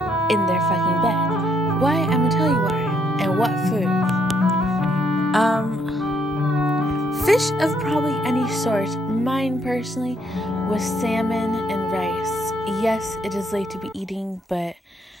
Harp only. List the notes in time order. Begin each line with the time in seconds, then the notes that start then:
Already playing: D1 D2 A3
0.06 A2
0.49 E3
0.88 C#4
1.27 E3
1.66 A2
2.06 E3
2.46 B2
2.85 D3
3.23 B2
3.62 F#3
4.01 B2
4.40 F#3
4.78 D3
5.17 A3
5.55 D3
5.96 A3
6.36 D3
6.78 A3
7.20 A2
7.64 E3
8.12 C#4
8.63 E4
9.17 F#4
9.74 E4
10.16 A1
10.24 E2
10.32 F#3
10.40 A3
10.48 C#4
10.56 E4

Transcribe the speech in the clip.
in their fucking bed. Why? I'm gonna tell you why. And what food? Um, fish of probably any sort. Mine personally with salmon and rice. Yes, it is late to be eating, but